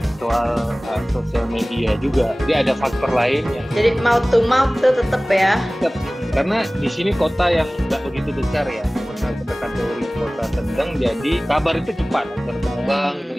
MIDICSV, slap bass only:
0, 0, Header, 1, 3, 480
1, 0, Start_track
1, 0, Tempo, 524476
1, 37, Time_signature, 4, 2, 24, 8
1, 11884, End_track
2, 0, Start_track
2, 0, Title_t, "Slap bass"
2, 0, Program_c, 0, 36
2, 36, Note_on_c, 0, 32, 106
2, 134, Note_off_c, 0, 32, 0
2, 410, Note_on_c, 0, 39, 86
2, 487, Note_off_c, 0, 39, 0
2, 514, Note_on_c, 0, 37, 100
2, 689, Note_off_c, 0, 37, 0
2, 887, Note_on_c, 0, 35, 90
2, 966, Note_off_c, 0, 35, 0
2, 997, Note_on_c, 0, 32, 98
2, 1171, Note_off_c, 0, 32, 0
2, 1610, Note_on_c, 0, 32, 99
2, 1687, Note_off_c, 0, 32, 0
2, 1716, Note_on_c, 0, 32, 88
2, 1814, Note_off_c, 0, 32, 0
2, 1853, Note_on_c, 0, 33, 97
2, 1929, Note_off_c, 0, 33, 0
2, 1955, Note_on_c, 0, 34, 108
2, 2053, Note_off_c, 0, 34, 0
2, 2329, Note_on_c, 0, 37, 86
2, 2407, Note_off_c, 0, 37, 0
2, 2437, Note_on_c, 0, 37, 85
2, 2611, Note_off_c, 0, 37, 0
2, 2810, Note_on_c, 0, 34, 83
2, 2887, Note_off_c, 0, 34, 0
2, 2913, Note_on_c, 0, 46, 101
2, 3012, Note_off_c, 0, 46, 0
2, 3047, Note_on_c, 0, 46, 97
2, 3125, Note_off_c, 0, 46, 0
2, 3290, Note_on_c, 0, 44, 80
2, 3367, Note_off_c, 0, 44, 0
2, 3391, Note_on_c, 0, 46, 104
2, 3491, Note_off_c, 0, 46, 0
2, 3529, Note_on_c, 0, 34, 106
2, 3606, Note_off_c, 0, 34, 0
2, 3771, Note_on_c, 0, 34, 100
2, 3847, Note_off_c, 0, 34, 0
2, 3878, Note_on_c, 0, 35, 102
2, 4052, Note_off_c, 0, 35, 0
2, 4251, Note_on_c, 0, 35, 88
2, 4327, Note_off_c, 0, 35, 0
2, 4597, Note_on_c, 0, 37, 91
2, 4771, Note_off_c, 0, 37, 0
2, 5076, Note_on_c, 0, 35, 88
2, 5174, Note_off_c, 0, 35, 0
2, 5445, Note_on_c, 0, 37, 91
2, 5524, Note_off_c, 0, 37, 0
2, 5688, Note_on_c, 0, 34, 83
2, 5766, Note_off_c, 0, 34, 0
2, 5792, Note_on_c, 0, 35, 92
2, 5968, Note_off_c, 0, 35, 0
2, 6171, Note_on_c, 0, 35, 87
2, 6248, Note_off_c, 0, 35, 0
2, 6517, Note_on_c, 0, 34, 90
2, 6691, Note_off_c, 0, 34, 0
2, 6889, Note_on_c, 0, 35, 79
2, 6966, Note_off_c, 0, 35, 0
2, 7129, Note_on_c, 0, 35, 77
2, 7206, Note_off_c, 0, 35, 0
2, 7473, Note_on_c, 0, 37, 88
2, 7572, Note_off_c, 0, 37, 0
2, 7610, Note_on_c, 0, 34, 91
2, 7687, Note_off_c, 0, 34, 0
2, 7717, Note_on_c, 0, 35, 99
2, 7891, Note_off_c, 0, 35, 0
2, 8091, Note_on_c, 0, 35, 88
2, 8167, Note_off_c, 0, 35, 0
2, 8438, Note_on_c, 0, 37, 86
2, 8612, Note_off_c, 0, 37, 0
2, 8919, Note_on_c, 0, 35, 94
2, 9016, Note_off_c, 0, 35, 0
2, 9292, Note_on_c, 0, 37, 96
2, 9369, Note_off_c, 0, 37, 0
2, 9534, Note_on_c, 0, 34, 88
2, 9610, Note_off_c, 0, 34, 0
2, 9638, Note_on_c, 0, 35, 97
2, 9812, Note_off_c, 0, 35, 0
2, 10016, Note_on_c, 0, 35, 83
2, 10091, Note_off_c, 0, 35, 0
2, 10358, Note_on_c, 0, 34, 101
2, 10532, Note_off_c, 0, 34, 0
2, 10734, Note_on_c, 0, 35, 84
2, 10811, Note_off_c, 0, 35, 0
2, 10973, Note_on_c, 0, 35, 86
2, 11049, Note_off_c, 0, 35, 0
2, 11319, Note_on_c, 0, 37, 92
2, 11417, Note_off_c, 0, 37, 0
2, 11457, Note_on_c, 0, 34, 81
2, 11533, Note_off_c, 0, 34, 0
2, 11559, Note_on_c, 0, 35, 101
2, 11734, Note_off_c, 0, 35, 0
2, 11884, End_track
3, 0, Start_track
3, 0, Title_t, "Muted slap bass strokes"
3, 4970, Note_on_c, 9, 29, 43
3, 5062, Note_off_c, 9, 29, 0
3, 5310, Note_on_c, 9, 29, 46
3, 5402, Note_off_c, 9, 29, 0
3, 8817, Note_on_c, 9, 29, 47
3, 8908, Note_off_c, 9, 29, 0
3, 9159, Note_on_c, 9, 29, 44
3, 9250, Note_off_c, 9, 29, 0
3, 11884, End_track
0, 0, End_of_file